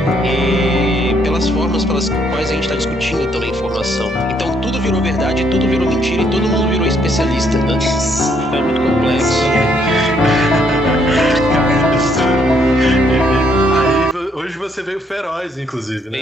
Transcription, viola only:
X:1
M:6/8
L:1/8
Q:3/8=60
K:Cmix
V:1 name="Viola"
G6 | B3 B c d | z3 G3 | A3 E3 |
F G F A3 | A3 c E F | G3 E F E |]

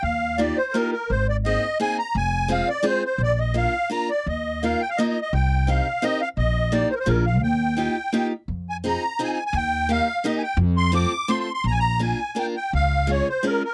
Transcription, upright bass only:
X:1
M:3/4
L:1/8
Q:1/4=170
K:Eb
V:1 name="Upright bass" clef=bass
E,,4 z2 | A,,,4 z2 | F,,,4 z2 | B,,,4 z2 |
E,,4 z2 | C,,4 z2 | B,,,4 B,,,2 | E,,4 z2 |
F,,4 z2 | E,,4 z2 | F,,4 z2 | B,,,4 z2 |
_D,,4 z2 |]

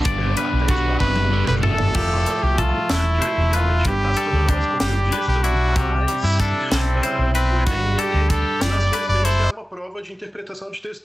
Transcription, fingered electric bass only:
X:1
M:6/8
L:1/16
Q:3/8=63
K:G
V:1 name="Fingered electric bass" clef=bass
G,,,2 z B,,,3 F,,,3 F,,,3 | =F,,,2 z C,,2 z E,,,2 z E,,,3 | G,,,2 z D,,2 z F,,,2 z B,,,3 | C,,2 z G,,2 z B,,,2 z B,,,3 |
G,,,2 z D,,2 z F,,,2 z F,,,3 |]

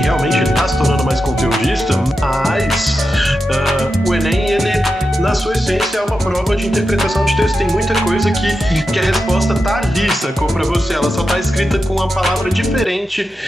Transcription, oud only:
X:1
M:4/4
L:1/16
Q:"Swing 16ths" 1/4=112
K:A
V:1 name="Oud"
z2 F, F A,4 C z E E E, A, C z | F, F A,4 C z3 F, F A,4 | C z3 F, F A,4 C z3 F, F | A,4 C z3 F, F A,4 C z |
z2 F, F A,4 C z F, z F F, E z | F, F A,4 C z3 F, F A,4 |]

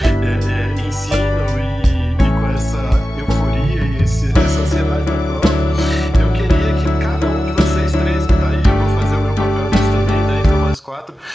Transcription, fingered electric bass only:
X:1
M:6/8
L:1/8
Q:3/8=56
K:D
V:1 name="Fingered electric bass" clef=bass
G,,,3 G,,,2 E,,, | A,,,3 A,,,2 A,,, | D,,3 D,,2 A,,, | D,,3 D,,2 D,, |
G,,,3 G,,,2 D,, |]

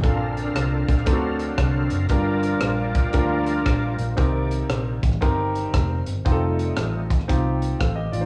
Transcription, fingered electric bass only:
X:1
M:4/4
L:1/8
Q:"Swing" 1/4=116
K:Bb
V:1 name="Fingered electric bass" clef=bass
B,,,2 C,, B,,, D,,2 C,, ^F,,, | G,,,2 B,,,2 D,,2 B,,, B,,, | C,,2 B,,, A,,, G,,,2 F,,, G,,, | F,,,2 A,,,2 C,,2 A,,, A,,, |]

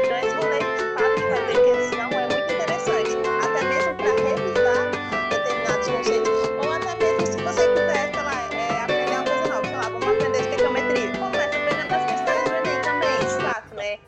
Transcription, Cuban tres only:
X:1
M:4/4
L:1/8
Q:1/4=159
K:G
V:1 name="Cuban tres"
C A2 C F c2 G | B,2 D G2 D G F- | F c2 F2 c2 G | B,2 D G2 D G F- |
F c2 F2 c2 G | B,2 D G2 D G F- | F c2 F2 c2 G | B,2 D G2 D G F- |
F c2 F2 c2 G |]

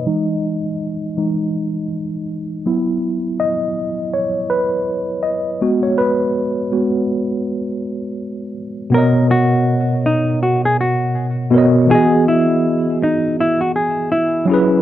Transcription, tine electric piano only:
X:1
M:4/4
L:1/16
Q:"Swing 16ths" 1/4=81
K:B
V:1 name="Tine electric piano"
d8- d2 z6 | z2 d4 c2 B4 d3 c | B12- B2 z2 | [B,,B,Acd]6 z8 [B,,B,Acd]2 |
[E,B,FGd]6 z8 [F,CEGB]2 |]
V:2 name="Tine electric piano"
[E,G,D]2 z4 [E,G,D]2 z6 [F,B,E]2- | [F,B,E]4 z8 z2 [G,B,F]2- | [G,B,F]4 [G,B,F]2 z8 z2 | z16 |
z16 |]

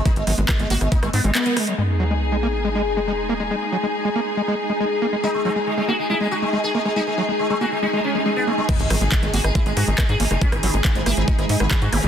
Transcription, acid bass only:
X:1
M:4/4
L:1/16
Q:1/4=139
K:G#m
V:1 name="Acid bass" clef=bass
G, z F, G, z G, A, z G, G, z G, B,2 G, F, | G, z F, G, z G, A, z G, G, z G, G, z A, G, | G, z F, G, z G, A, z G, G, z G, G, z A, G, | G, z F, G, z G, A, z G, G, z G, G, z A, G, |
G, z F, G, z G, A, z G, G, z G, G, z A, G, | G, z F, G, z G, A, z G, G, z G, G, z A, G, | G, z F, G, z G, A, z G, G, z G, G, z A, G, |]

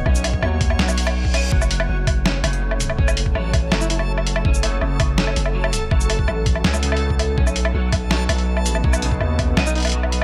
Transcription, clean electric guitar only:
X:1
M:4/4
L:1/8
Q:1/4=164
K:F#dor
V:1 name="Clean electric guitar" clef=bass
C z F, z F, z2 C | F,4 C C,3 | C z F, z F,4 | C C,3 C z F, z |
F,4 C C,3 | C z F, z F,4 | F, C,3 C z F, z |]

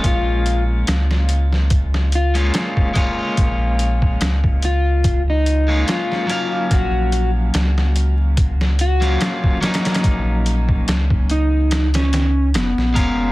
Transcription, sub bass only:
X:1
M:4/4
L:1/16
Q:"Swing 16ths" 1/4=72
K:Bbm
V:1 name="Sub bass" clef=bass
B,,,4 D,,8 z4 | B,,,4 D,,8 z4 | B,,,4 D,,8 z4 | ^A,,,4 ^C,,8 ^E,,, A,,, E,,,2 |]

